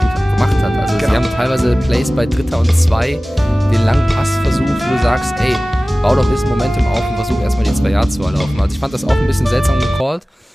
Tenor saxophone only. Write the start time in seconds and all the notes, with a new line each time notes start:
Already playing: F#4
0.17 G4
0.88 E4
3.38 D4
3.74 E4
4.80 F#4
5.38 F#4
5.83 G4
5.87 G#4
6.60 F4
9.10 A4
9.45 D5